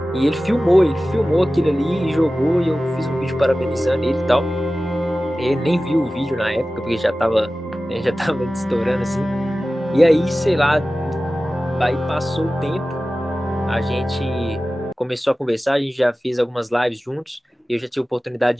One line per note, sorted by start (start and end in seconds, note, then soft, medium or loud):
0.00 7.69 F2 medium
0.00 14.93 F3 medium
0.00 14.93 F4 medium
0.00 14.93 G4 medium
0.00 7.73 C5 medium
0.00 14.93 C5 medium
0.09 1.06 D#3 loud
1.05 2.01 C#3 medium
1.99 3.45 C3 loud
2.70 3.85 G4 medium
3.44 6.76 F3 loud
3.66 9.38 D#4 medium
7.70 14.93 F2 medium
7.70 14.93 C3 medium
7.70 9.65 G3 loud
7.70 14.93 G4 medium
9.63 10.61 F3 loud
10.60 11.54 D#3 medium
11.53 12.68 F3 loud
12.97 14.82 G3 medium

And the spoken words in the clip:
E ele filmou, ele filmou aquilo ali e jogou, e eu fiz um vídeo parabenizando ele e tal. Ele nem viu o vídeo na época, porque já tava, né, já tava estourando assim. E aí, sei lá, aí passou o tempo, a gente começou a conversar, a gente já fez algumas lives juntos, eu já tive a oportunidade